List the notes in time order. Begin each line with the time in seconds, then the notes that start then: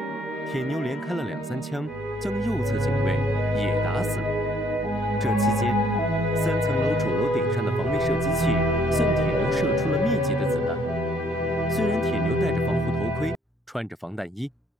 Already playing: D#3 G3 A#3 C#4 A#4
0.30 D#4
0.69 E4
1.08 D#4
1.84 G#1 B3 G#4 B4
2.23 B4
2.60 C#3 B4 C#5
2.98 G#4
3.35 D#3 B4 D#5
4.10 G#4
4.47 B4
4.85 G#1 G#3 B3 G#4 B4 G#5
5.22 C#5
5.60 B4
5.97 E3 B4 E5
6.34 D#3 B4 D#5
7.09 B2 G#4 B4
7.84 E1 E3 B3 G4 B4 E5
8.95 D#3 D#5
9.32 C#3 B4 C#5
9.70 G#3
10.08 G4
10.46 B2 G#3 B4
10.86 E1 E3 B3 G4 B4 E5